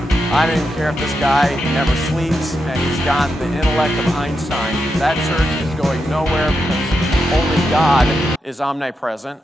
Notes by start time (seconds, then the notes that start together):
0.10 A#1 A#2 F3 A#3, kick, open hi-hat
0.31 A#1 A#2 F3 A#3, open hi-hat
0.54 A#1, snare, open hi-hat
0.76 D#2, open hi-hat
0.97 C#2 C#3 G#3 C#4, open hi-hat
1.21 C#2 C#3 G#3 C#4, open hi-hat
1.43 C#2, snare, open hi-hat
1.63 D#2 D#3 A#3 D#4, open hi-hat
1.86 D#2 D#3 A#3 D#4, kick, open hi-hat
2.07 D#2, open hi-hat
2.29 D#2, snare, open hi-hat
2.52 D#2, open hi-hat
2.75 F1 F2 C3 F3, open hi-hat
2.97 F1 F2 C3 F3, open hi-hat
3.18 F1, snare, open hi-hat
3.41 A#1, open hi-hat
3.62 A#1 A#2 F3 A#3, kick, open hi-hat
3.84 A#1 A#2 F3 A#3, open hi-hat
3.96 snare
4.05 A#1, snare, open hi-hat
4.26 D#2, open hi-hat
4.49 C#2 C#3 G#3 C#4, open hi-hat
4.72 C#2 C#3 G#3 C#4, open hi-hat
4.94 C#2, snare, open hi-hat
5.16 D#2 D#3 A#3 D#4, open hi-hat
5.38 D#2 D#3 A#3 D#4, kick, open hi-hat
5.60 D#2, open hi-hat
5.83 D#2, snare, open hi-hat
6.04 D#2, open hi-hat
6.26 F1 F2 C3 F3, kick
6.48 F1 F2 C3 F3, kick
6.60 mid tom
6.69 C2 C3 G3 C4, snare
6.91 F2 C3 G3 C4, kick
7.01 snare
7.12 F1 F2 C3 F3 C4 G4, kick, crash
7.16 F3
7.33 F1, kick, crash
7.56 F1, snare, crash
7.77 D#2, crash
7.99 D#2 F2 C3, kick, crash
8.03 F3
8.22 D#2, crash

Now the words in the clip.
I don't even care if this guy never sleeps and he's got the intellect of Einstein. That church is going nowhere because only God is omnipresent.